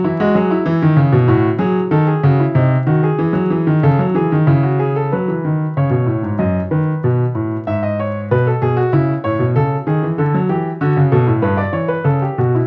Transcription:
X:1
M:4/4
L:1/16
Q:1/4=94
K:F#m
V:1 name="Grand piano"
E F G E4- E F2 G2 A G F E | ^D2 F G4- G A2 G2 E F G A | B4 c4 ^d2 B6 | e ^d c2 B A G F E2 c2 A2 G2 |
[K:D] A2 G2 F2 A2 B d c B A G F E |]
V:2 name="Grand piano" clef=bass
E, G, F,2 E, ^D, C, B,, A,,2 F,2 D,2 C,2 | ^B,,2 ^D,2 E, F, E, D, C, F, E, D, C,4 | F, E, ^D,2 C, B,, A,, G,, F,,2 D,2 B,,2 A,,2 | G,,4 B,,2 B,,2 C,2 A,, B,, C,2 ^D, E, |
[K:D] D, F, E,2 D, C, B,, A,, G,,2 E,2 C,2 B,,2 |]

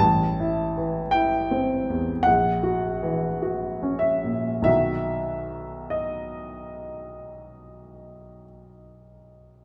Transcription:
X:1
M:4/4
L:1/8
Q:1/4=48
K:Bphr
V:1 name="Grand piano"
a2 g2 f3 e | e2 ^d4 z2 |]
V:2 name="Grand piano" clef=bass
(3A,,, E E, (3E C E,, (3^A,,, F E, (3F ^C ^A,, | [B,,,^D,^DF]8 |]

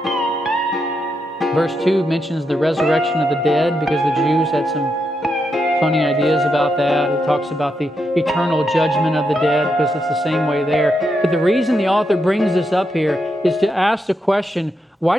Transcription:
X:1
M:4/4
L:1/8
Q:"Swing" 1/4=88
K:Fm
V:1 name="Pedal steel guitar"
b b4 z3 | f3 a4 g | f e f4 z2 | [K:Ab] b a2 f4 e |
d6 z2 |]
V:2 name="Ukulele"
[DFGB]2 [DFGB]2 [DFGB] [DFB]2 [DFB] | [CFGB]2 [CFGB] [CFB] [C=EB] [CEB]2 [CEB] | [CFAc]2 [CFAc] [CFc] [CFAc] [CFc]2 [CFc] | [K:Ab] [CAce]2 [CAce] [CAe] [CAce]2 [CAce] [CAe] |
[FAde]2 [FAde] [FAe] [FAde]2 [FAde] [FAe] |]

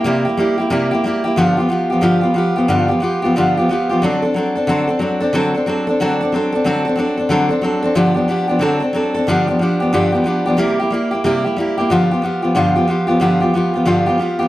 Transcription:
X:1
M:4/4
L:1/8
Q:"Swing" 1/4=182
K:Gmix
V:1 name="Steel-string acoustic guitar"
[C,G,_B,EG] [B,EG] [G,B,EG] [B,EG] [C,G,B,EG] [B,EG] [G,B,EG] [B,EG] | [G,,D,F,B,FG] [F,B,FG] [F,B,FG] [F,B,FG] [G,,D,F,B,FG] [F,B,FG] [F,B,FG] [F,B,FG] | [G,,D,F,B,FG] [F,B,FG] [F,B,FG] [F,B,FG] [G,,D,F,B,FG] [F,B,FG] [F,B,FG] [F,B,FG] | [D,^F,CDA] [CDA] [F,CDA] [CDA] [D,F,CDA] [CDA] [F,CDA] [CDA] |
[D,^F,CDA] [CDA] [F,CDA] [CDA] [D,F,CDA] [CDA] [F,CDA] [CDA] | [D,^F,CDA] [CDA] [F,CDA] [CDA] [D,F,CDA] [CDA] [F,CDA] [CDA] | [G,,D,F,B,DG] [F,B,DG] [F,B,DG] [F,B,DG] [D,^F,CDA] [CDA] [F,CDA] [CDA] | [G,,D,F,B,DG] [F,B,DG] [F,B,DG] [F,B,DG] [G,,D,F,B,DG] [F,B,DG] [F,B,DG] [F,B,DG] |
[C,G,_B,EG] [B,EG] [G,B,EG] [B,EG] [C,G,B,EG] [B,EG] [G,B,EG] [B,EG] | [G,,D,F,B,FG] [F,B,FG] [F,B,FG] [F,B,FG] [G,,D,F,B,FG] [F,B,FG] [F,B,FG] [F,B,FG] | [G,,D,F,B,FG] [F,B,FG] [F,B,FG] [F,B,FG] [G,,D,F,B,FG] [F,B,FG] [F,B,FG] [F,B,FG] |]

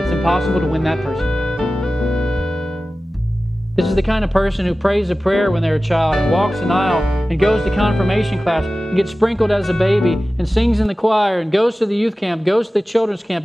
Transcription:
X:1
M:4/4
L:1/8
Q:"Swing" 1/4=155
K:G
V:1 name="Alto saxophone"
d B2 A G A B2 | A B6 z | z8 | z6 z d- |
d B2 A2 z B2 | G3 F4 z | G F3 z4 |]
V:2 name="Grand piano"
[G,CDEB] z [G,CDEA] z4 z | [A,B,D=FB] z [A,B,DFB] z4 z | z3 [A,CEGB] z4 | z3 [A,CEFB] z4 |
[G,B,DFA] z [G,B,DFB] z4 z | [G,B,CEA] z6 z | z3 [G,B,DFA] z4 |]
V:3 name="Tenor saxophone" clef=bass
G, D,2 C, B,, C, D,2 | D, D,6 z | z8 | z6 z F,- |
F, D,2 D,2 z D,2 | C,3 A,,4 z | z8 |]
V:4 name="Upright bass" clef=bass
C,,4 G,,,2 _B,,,2 | B,,,4 E,,4 | A,,,3 G,,, E,,,3 C,, | D,,3 z A,,,3 A,,, |
G,,,4 B,,,3 B,,, | A,,,3 z D,,4 | G,,,2 A,,,2 B,,,2 C,,2 |]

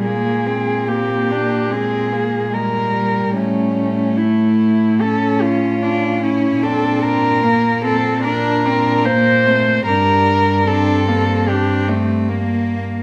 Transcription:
X:1
M:4/4
L:1/8
Q:1/4=74
K:Bblyd
V:1 name="Cello"
_A2 G2 A2 B2 | ^C2 E2 A F2 E | A B2 A B2 c2 | B2 A2 G z3 |]
V:2 name="Cello"
_A,2 C B, A,2 G,2- | G,2 A,2 ^C2 C2 | D2 B, C D D B, C | D2 D C3 B,2 |]
V:3 name="Cello"
B, C B, D C B, _A, G, | A, A,3 ^C2 D C | C2 B, C D C B, A, | G,2 C B, D A, B,2 |]
V:4 name="Cello" clef=bass
B,,8 | A,,8 | B,,8 | G,,8 |]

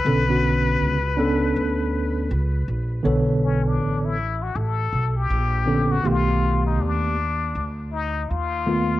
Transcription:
X:1
M:4/4
L:1/16
Q:"Swing 16ths" 1/4=80
K:Bm
V:1 name="Muted trumpet"
B12 z4 | z2 C D2 E2 F A3 G4 F | ^E3 ^D =D4- D z ^D2 E4 |]
V:2 name="Tine electric piano"
[D,B,CA] [D,B,CF]4 z [B,CDA]6 z4 | [D,B,Ac]6 z8 [D,B,CA] z | [^D,A,B,G]6 z8 [D,A,B,^E] z |]
V:3 name="Upright bass" clef=bass
B,,,4 C,,4 D,,4 C,,2 ^A,,,2 | B,,,4 A,,,4 A,,,2 B,,,2 ^A,,,4 | B,,,4 ^D,,4 =D,,4 ^D,,4 |]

